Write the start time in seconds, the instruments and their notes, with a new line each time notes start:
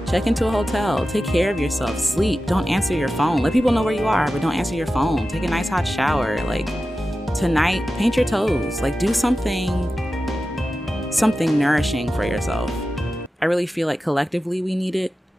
Already playing: downlifter
0.08 analog synth bass C2, string machine C3 C4 D#4 G4, fm electric piano C4 D#4 G4 C5, kick, closed hi-hat
0.23 analog synth bass C2, closed hi-hat
0.38 fm electric piano C4 D#4 G4 C5, clean electric guitar G4, kick, closed hi-hat
0.53 analog synth bass C2, clean electric guitar A#4, closed hi-hat
0.68 analog synth bass C2, fm electric piano C4 D#4 G4 C5, snare, closed hi-hat
0.83 closed hi-hat
0.98 analog synth bass C3, fm electric piano C4 D#4 G4 C5, clean electric guitar C5, kick, closed hi-hat
1.13 closed hi-hat
1.28 analog synth bass C2, fm electric piano C4 D#4 G4 D#5, clean electric guitar C5, kick, closed hi-hat
1.43 closed hi-hat
1.58 analog synth bass C2, fm electric piano C4 D#4 G4 C5, closed hi-hat
1.73 analog synth bass C2, closed hi-hat
1.88 analog synth bass C2, fm electric piano C4 D#4 G4 D#5, clean electric guitar D#5, snare, clap, closed hi-hat
2.03 closed hi-hat
2.18 analog synth bass C2, fm electric piano C4 D#4 G4 C5, kick, closed hi-hat
2.33 closed hi-hat
2.48 analog synth bass A#1, string machine A#3 D4, fm electric piano A#3 D4 F4 A#4, kick, closed hi-hat
2.63 analog synth bass A#1, closed hi-hat
2.78 fm electric piano A#3 D4 F4 A#4, clean electric guitar G4, kick, closed hi-hat
2.93 analog synth bass A#1, clean electric guitar A#4, closed hi-hat
3.08 analog synth bass A#1, fm electric piano A#3 D4 F4 A#4, snare, closed hi-hat
3.23 closed hi-hat
3.38 analog synth bass A#2, fm electric piano A#3 D4 F4 A#4, clean electric guitar C5, kick, closed hi-hat
3.53 closed hi-hat
3.68 analog synth bass A#1, fm electric piano A#3 D4 F4 A#4, clean electric guitar D5, kick, closed hi-hat
3.83 closed hi-hat
3.98 analog synth bass A#1, fm electric piano A#3 D4 F4 A#4, clean electric guitar G4, closed hi-hat
4.13 analog synth bass A#1, closed hi-hat
4.28 analog synth bass A#1, fm electric piano A#3 D4 F4 G4, snare, clap, closed hi-hat
4.43 closed hi-hat
4.58 analog synth bass A#1, fm electric piano A#3 D4 F4 A#4, closed hi-hat
4.73 closed hi-hat
4.88 analog synth bass G#1, fm electric piano G#3 C4 D#4 G#4, string machine G#3 C4 G5, kick, closed hi-hat
5.03 analog synth bass G#1, closed hi-hat
5.18 fm electric piano G#3 C4 D#4 G#4, clean electric guitar C5, kick, closed hi-hat
5.33 analog synth bass G#1, clean electric guitar A#4, closed hi-hat
5.48 analog synth bass G#1, fm electric piano G#3 C4 D#4 G#4, clean electric guitar G#4, snare, closed hi-hat
5.63 closed hi-hat
5.78 analog synth bass G#2, fm electric piano G#3 C4 D#4 G#4, clean electric guitar G4, kick, closed hi-hat
5.93 closed hi-hat
6.08 analog synth bass G#1, fm electric piano G#3 C4 D#4 G#4, clean electric guitar A#4, kick, closed hi-hat
6.23 closed hi-hat
6.38 analog synth bass G#1, fm electric piano G#3 C4 D#4 G#4, clean electric guitar C5, closed hi-hat
6.53 analog synth bass G#1, closed hi-hat
6.68 analog synth bass G#1, fm electric piano G#3 C4 D#4 F4, clean electric guitar D#5, snare, clap, closed hi-hat
6.83 closed hi-hat
6.98 analog synth bass G#1, fm electric piano G#3 C4 D#4 G#4, open hi-hat
7.13 closed hi-hat
7.28 analog synth bass A#1, fm electric piano A#3 D4 F4 A#4, string machine A#3 D4, kick, closed hi-hat
7.43 analog synth bass A#1, closed hi-hat
7.58 fm electric piano A#3 D4 F4, clean electric guitar G4, kick, closed hi-hat
7.73 analog synth bass A#1, clean electric guitar A#4, closed hi-hat
7.88 analog synth bass A#1, fm electric piano A#3 D4 F4 C5, snare, closed hi-hat
8.03 closed hi-hat
8.18 analog synth bass A#2, fm electric piano A#3 D4 F4 A#4, clean electric guitar C5, kick, closed hi-hat
8.33 closed hi-hat
8.48 analog synth bass A#1, fm electric piano A#3 D4 F4 A#4, clean electric guitar D5, kick, closed hi-hat
8.63 closed hi-hat
8.78 analog synth bass A#1, fm electric piano A#3 D4 F4 A#4, clean electric guitar G4, closed hi-hat
8.93 analog synth bass A#1, closed hi-hat
9.08 analog synth bass A#1, fm electric piano A#3 D4 F4 A#4, snare, clap, closed hi-hat
9.23 closed hi-hat
9.38 analog synth bass A#1, fm electric piano A#3 D4 F4 A#4, closed hi-hat
9.53 closed hi-hat
9.68 analog synth bass C2, string machine C3 C4 D#4 G4, fm electric piano C4 D#4 G4 C5, kick, closed hi-hat
9.83 analog synth bass C2, closed hi-hat
9.98 fm electric piano C4 D#4 G4 C5, clean electric guitar G4, kick, closed hi-hat
10.13 analog synth bass C2, clean electric guitar A#4, closed hi-hat
10.28 analog synth bass C2, fm electric piano C4 D#4 G4 C5, snare, closed hi-hat
10.43 closed hi-hat
10.58 analog synth bass C3, fm electric piano C4 D#4 G4 C5, clean electric guitar C5, kick, closed hi-hat
10.73 closed hi-hat
10.88 analog synth bass C2, fm electric piano C4 D#4 G4 C5, clean electric guitar D#5, kick, closed hi-hat
11.03 closed hi-hat
11.18 analog synth bass C2, fm electric piano C4 D#4 G4 C5, clean electric guitar D#5, closed hi-hat
11.33 analog synth bass C2, closed hi-hat
11.48 analog synth bass C2, fm electric piano C4 D#4 G4 C5, snare, clap, closed hi-hat
11.63 closed hi-hat
11.78 analog synth bass C2, fm electric piano C4 D#4 G4 D#5, kick, closed hi-hat
11.93 closed hi-hat
12.08 analog synth bass A#1, fm electric piano A#3 D4 F4 A#4, string machine A#3 D4, kick, closed hi-hat
12.23 analog synth bass A#1, closed hi-hat
12.38 fm electric piano A#3 D4 F4 A#4, clean electric guitar G4, kick, closed hi-hat
12.53 analog synth bass A#1, clean electric guitar A#4, closed hi-hat
12.68 analog synth bass A#1, fm electric piano A#3 D4 F4 A#4, snare, closed hi-hat
12.83 closed hi-hat
12.98 analog synth bass A#2, fm electric piano A#3 D4 F4 A#4, clean electric guitar C5, kick, closed hi-hat
13.13 closed hi-hat